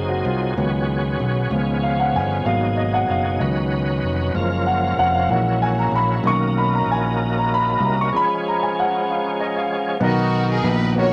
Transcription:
Already playing: F#1 C3 F#3 A#3 C4 D#4 G#4 A#4 C5
0.09 F#4
0.25 C2 F4
0.57 C#2 D#3 F#3 B3 C#4 G#4
1.20 B1
1.51 C#2 D#3 F3 B3 C#4 G#4
1.83 F5
2.00 F#5
2.14 G1 G#5
2.45 G#1 B2 F#3 A#3 B3 D#4 G#4 F5
2.77 D#5
2.94 F#5
3.08 F#1 F5
3.39 C#2 D#3 F#3 B3 C#4 D#4 B4 D#5
4.03 F1
4.34 F#1 F3 G#3 A#3 C#4 F4 A#4
4.67 F#5
4.82 F5
4.97 F1 F#5
5.15 F5
5.28 A#1 E3 F#3 G#3 A#3 C#4 E4 F#5
5.62 G#5
5.79 A#5
5.91 A#1
5.96 B5
6.24 B1 D#3 F#3 A#3 C#4 D#4 G#4 C#6
6.32 A#4
6.58 B5
6.75 A#5
6.86 A#1
6.91 G#5
7.38 A#5
7.54 B5
7.70 B5
7.80 C2
7.85 A#5
8.01 C#6
8.12 F3 G#3 C#4 G#4
8.16 B5
8.48 A#5
8.63 G#5
8.80 F#5
9.10 F5
9.41 D#5
9.57 F5
10.00 B1 D#3 B3 D#4 F#4 A#4
10.04 D#5
10.52 G#4
10.64 A#1 B4
10.95 B3 D#4 F#4 A#4 C#5
10.99 C#5

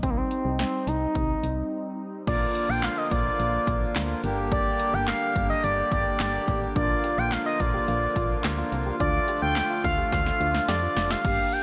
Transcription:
0.03 C2 G3 C4 D#4, kick, closed hi-hat
0.10 A#3
0.17 C4
0.31 closed hi-hat
0.45 C2
0.59 C4, snare, closed hi-hat
0.87 C2 D#4, closed hi-hat
1.15 C2, kick, closed hi-hat
1.43 C2, closed hi-hat
2.27 A#1 D3 F3 A#3 D4 F4 D5, kick, closed hi-hat, crash
2.55 closed hi-hat
2.69 A#1 G5
2.83 F5, snare, clap, closed hi-hat
2.97 D#5
3.11 A#1 D5, kick, closed hi-hat
3.39 A#1, closed hi-hat
3.67 A#1, kick, closed hi-hat
3.95 D2, snare, clap, closed hi-hat
4.24 G1 G3 A#3 D4 G4, closed hi-hat
4.52 D5, kick, closed hi-hat
4.80 closed hi-hat
4.94 G1 G5
5.08 F5, snare, clap, closed hi-hat
5.36 G1, kick, closed hi-hat
5.50 D#5
5.64 G1 D5, closed hi-hat
5.92 G1 D5, kick, closed hi-hat
6.20 G1 D5, snare, clap, closed hi-hat
6.48 A1, kick, closed hi-hat
6.76 A#1 F3 A#3 D4 F4 D5, kick, closed hi-hat
7.04 G4, closed hi-hat
7.18 A#1 G5
7.32 F4 F5, snare, clap, closed hi-hat
7.46 F4 D#5
7.60 A#1 D5, kick, closed hi-hat
7.74 G4
7.88 A#1 F4, closed hi-hat
8.16 A#1 F4, kick, closed hi-hat
8.44 D2 G4, snare, clap, closed hi-hat
8.58 F4
8.72 C2, closed hi-hat
8.86 G4
9.00 D2 D3 A3 D4 F4 D5, kick, closed hi-hat
9.28 G4, closed hi-hat
9.42 D2 G5
9.56 F4, snare, clap, closed hi-hat
9.70 F4
9.84 D2 F5, kick, open hi-hat
9.98 G4
10.12 D2 F4 F5, kick, snare, closed hi-hat
10.26 snare
10.40 D2 F4, closed hi-hat
10.54 snare
10.68 F2 G4 D5, snare, closed hi-hat
10.82 F4
10.97 F1, snare, open hi-hat
11.11 G4 F5, snare
11.25 G1 A#3 D4 G4 F5, kick, closed hi-hat, crash
11.52 G5, closed hi-hat

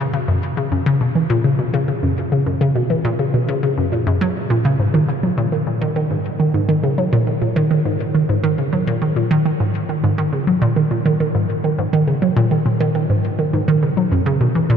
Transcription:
0.14 C#3
0.28 F#2
0.57 C#3
0.72 F#2
0.86 C#3
1.01 B2
1.15 E3
1.30 A#2
1.44 C#3
1.59 B2
1.74 C#3
1.88 C#3
2.03 F#2
2.32 C#3
2.46 F#2
2.61 C#3
2.76 B2
2.90 E3
3.05 A#2
3.19 C#3
3.34 B2
3.48 C#3
3.63 C#3
3.78 F#2
3.92 A#2
4.07 F#2
4.21 F#3
4.50 A#2
4.65 C#3
4.80 G#2
4.94 D#3
5.09 C#3
5.23 F#3
5.38 A#2
5.52 D#3
5.67 A#2
5.81 D#3
5.96 D#3
6.11 G#2
6.40 D#3
6.54 G#2
6.69 D#3
6.83 C#3
6.98 F#3
7.13 A#2
7.27 D#3
7.42 A#2
7.56 D#3
7.71 D#3
7.85 G#2
8.15 D#3
8.29 G#2
8.44 D#3
8.58 C#3
8.73 F#3
8.87 A#2
9.02 D#3
9.16 A#2
9.31 D#3
9.45 D#3
9.60 G#2
9.89 D#3
10.04 G#2
10.18 D#3
10.33 C#3
10.47 F#3
10.62 A#2
10.76 D#3
10.91 A#2
11.06 D#3
11.20 D#3
11.35 G#2
11.64 D#3
11.79 G#2
11.93 D#3
12.08 C#3
12.22 F#3
12.36 A#2
12.51 D#3
12.66 A#2
12.80 D#3
12.95 D#3
13.10 G#2
13.39 D#3
13.53 G#2
13.68 D#3
13.83 C#3
13.97 F#3
14.12 F#2
14.26 C#3
14.41 B2
14.55 E3
14.70 A#2

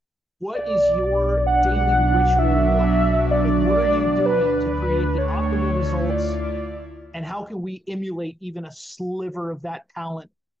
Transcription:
0.52 B1 B2 D5
0.94 D4
1.47 F#3 F#5
2.39 E5
3.31 D5
4.25 D2 D3 B4
4.84 A3
5.18 C#5
5.51 F4
5.66 E4
6.10 D5

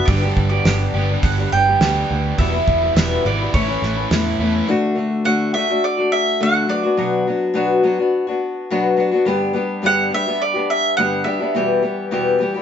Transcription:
0.05 G1 G2 D3 G3 B3 D4 D5, kick, open hi-hat
0.10 G4
0.22 G3 B3 D4 G4
0.37 G1, kick
0.49 B3 D4 G4 D5
0.54 G3
0.64 G1 G2 D3 G3 B3 D4 G4, snare, open hi-hat
0.94 G1 G2 D3 G3 B3 D4 G4
0.98 G4
1.10 G3 B3 D4 G4
1.23 G1 F#5, kick, open hi-hat
1.38 G3 B3 D4 G4
1.52 G1 G3 B3 D4 G4 G5
1.68 G3 B3 D4 G4
1.81 D2 G2 D3 G3 B3 D4 G4, snare, open hi-hat
2.10 D2 G3 B3 D4 G4
2.38 E1 E2 B2 E3 G3 B3 E4 E5, kick, open hi-hat
2.52 E3 G3 B3 E4
2.68 E1, kick
2.82 E3 G3 B3 E4
2.95 E1 E2 B2 E3 G3 B3 E4 E5, snare, open hi-hat
3.25 G#1 E2 B2 E3 G3 B3 E4 D5
3.41 E3 G3 B3 E4
3.54 A1 A2 E3 A3 C#4 E4 C#5, kick, open hi-hat
3.68 A3 C#4 E4
3.81 A1 E3 A3 C#4 E4, snare
3.96 A3 C#4 E4
4.11 E2 A2 E3 A3 C#4 E4, snare, open hi-hat
4.39 E2 A2 E3 A3 C#4 E4
4.67 D3 A3 D4 F#4
4.95 D3 A3 D4 F#4
5.25 D3 A3 D4 F#4 F#5
5.54 D3 A3 D4 F#4 E5
5.69 A3 D4 F#4
5.84 D5
5.97 A3 D4 F#4
6.12 E5
6.40 D3 A3 D4 F#4 F#5
6.67 F#3 B3 D4 F#4 D5
6.83 B3 D4 F#4
6.97 B2 F#3 B3 D4 F#4
7.27 F#3 B3 D4 F#4
7.54 B2 F#3 B3 D4 F#4
7.83 F#3 B3 D4 F#4
7.98 B3 D4 F#4
8.27 B3 D4 F#4
8.70 B2 F#3 B3 D4 F#4
8.97 F#3 B3 D4 F#4
9.11 B3 D4 F#4
9.25 G2 D3 G3 B3 D4 G4
9.53 G3 B3 D4 G4
9.82 G2 D3 G3 B3 D4 G4
9.86 F#5
10.10 G3 B3 D4 G4 E5
10.26 G3 B3 D4 G4
10.42 D5
10.54 G3 B3 D4 G4
10.70 E5
10.97 G2 D3 G3 B3 D4 G4 F#5
11.24 G3 B3 D4 G4 E5
11.39 G3 B3 D4 G4
11.54 E2 B2 E3 G3 B3 G4
11.82 E3 G3 B3 G4
12.11 E2 B2 E3 G3 B3 G4
12.39 E3 G3 B3 G4
12.54 E3 G3 B3 G4

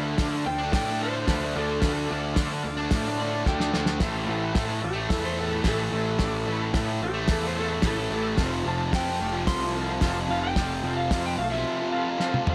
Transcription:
Already playing: D2 D3 A3 D4 A4
0.16 D3 A3 F4 A4, kick, snare, open hi-hat
0.20 D4 D5
0.30 D4
0.35 A3
0.44 D2 F4 A4 C5 G5, muted distorted electric guitar stroke
0.58 D4
0.63 A3
0.72 A2 F4 A4 D5 G5, kick, snare, open hi-hat
0.86 D4
0.91 A3
0.99 D3 A3 F4 A4 C5 E5
1.05 D4
1.13 D4
1.18 A3
1.26 D2 D3 F4 A4 B4, kick, snare, open hi-hat
1.30 A3 D4
1.41 D4
1.46 A3
1.54 D2 D3 A3 F4 A4 D5
1.59 D4
1.80 D2 D3 F4 A4 B4, kick, snare, open hi-hat
1.85 A3 D4
2.06 D3 F4 A4 D5
2.11 D2 A3 D4
2.33 D3 F4 A4 D5, snare, open hi-hat
2.37 A3 D4, kick
2.49 D4
2.54 A3
2.62 D2 F4 A4 D5, muted distorted electric guitar stroke
2.77 D4
2.82 A3
2.91 A2 F4 A4 D5, kick, snare, open hi-hat
3.03 D4
3.09 A3
3.17 D3 A3 F4 A4 D5
3.21 D4 C5
3.30 D4
3.35 A3
3.44 D2 D3 A3 F4 A4 D5 G5, kick, snare
3.49 D4
3.57 D4, snare
3.62 A3
3.72 D2 D3 A3 F4 A4 D5, snare
3.77 D4
3.86 snare
3.98 A1 A2 E3 E4, kick, snare, open hi-hat, crash
4.03 A3 A4 C5
4.25 A1 A2 E3 E4 A4 C5
4.30 A3
4.52 A2 E3 E4 A4, kick, snare, open hi-hat
4.57 A3 C5
4.66 A3
4.71 E3
4.81 A1 E4 G4 A4 D5, muted distorted electric guitar stroke
4.93 A3
4.97 E3
5.09 E2 E4 A4, kick, snare, open hi-hat
5.14 B4
5.20 A3
5.25 E3 C5
5.35 A2 E3 E4
5.39 A3 A4 B4
5.49 A3
5.54 E3
5.62 A1 A2 E3 A4, kick, snare, open hi-hat
5.67 A3 E4 A4 B4
5.76 A3
5.82 E3
5.90 A1 A2 E3 E4
5.94 A3 A4 C5
6.17 A1 A2 E3 E4 A4 D5, kick, snare, open hi-hat
6.23 A3
6.45 A1 A2 E3 E4 A4 B4
6.50 A3
6.72 A2 E3 E4 A4 B4, kick, snare, open hi-hat
6.77 A3
6.86 A3
6.91 E3
7.01 A1 E4 G4 A4 C5, muted distorted electric guitar stroke
7.14 A3
7.19 E3
7.28 E2 E4 A4 D5, kick, snare, open hi-hat
7.41 A3
7.46 E3 C5
7.55 A2 E3 E4 A4 C5
7.60 A3
7.68 A3
7.74 E3
7.82 A1 A2 E3 E4 A4 B4, kick, snare, open hi-hat
7.87 A3
7.96 A3
8.00 E3
8.08 A1 A2 E3 E4 A4 D5
8.14 A3
8.37 F1 F2 C3 F4 A4 C5, kick, snare, open hi-hat
8.41 F3
8.64 F1 F2 C3 F4 A4 A5
8.68 F3 C5
8.91 F2 C3 F4 A4 B4 G5, kick, snare, open hi-hat
8.97 F3
9.05 F3
9.11 C3
9.20 F1 F4 A4 D5, muted distorted electric guitar stroke
9.32 F3
9.37 C3
9.47 C2 F4 A4 B4 C6, kick, snare, open hi-hat
9.60 F3
9.66 C3
9.73 F2 C3 F4 A4 C5
9.78 F3
9.87 F3
9.92 C3
10.01 F1 F2 C3 F4 A4 C5, kick, snare, open hi-hat
10.06 F3
10.14 F3
10.19 C3
10.26 F1 F2 C3 F4
10.30 F3 A4 B4 F5
10.43 G5
10.54 F1 F2 C3 F4 A4, kick, snare, open hi-hat
10.59 F3 D5
10.81 F1 F2 C3
10.86 F3 F4 A4 C5
10.97 F5
11.08 F2 C3 F4, kick, snare, open hi-hat
11.13 F3 A4 C5
11.22 F3
11.26 C3 G5
11.37 B1 F4 A4 C5 F5, muted distorted electric guitar stroke
11.50 F3 E5
11.55 C3
11.67 F4 A4 C5
11.78 F3
11.82 C3
11.91 F2 C3 F4 A4 B4 F5
11.96 F3
12.05 F3
12.10 C3
12.18 F2 C3 F4 A4, snare
12.23 F3 C5
12.32 F3, high tom
12.37 C3
12.45 F2 C3 F4, mid tom
12.50 F3 A4

